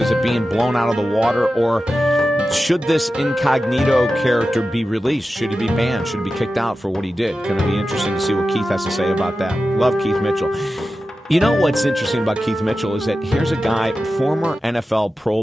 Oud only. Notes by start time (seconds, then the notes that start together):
Already playing: C4
0.53 G3
0.60 G#3
0.92 A#3
1.22 C4
1.87 D4
2.39 C4
2.82 A#3
3.14 C4
3.46 A#3
3.78 D4
3.85 C4
3.92 D4
4.41 A#3
4.55 A#3
5.36 G3
5.52 G#3
5.60 G#3
5.68 A#3
6.32 G3
7.27 F3
7.44 G3
7.59 G#3
7.91 F3 G3
7.98 G3
8.05 G3
8.86 G3
9.17 G#3
9.50 G3
11.41 D4
12.04 A#3
12.36 A3
13.32 A#3
13.39 A#3
13.47 A#3
13.54 A#3
13.63 A#3
13.70 A#3
13.76 A#3
13.85 A#3
13.97 G3
14.44 D4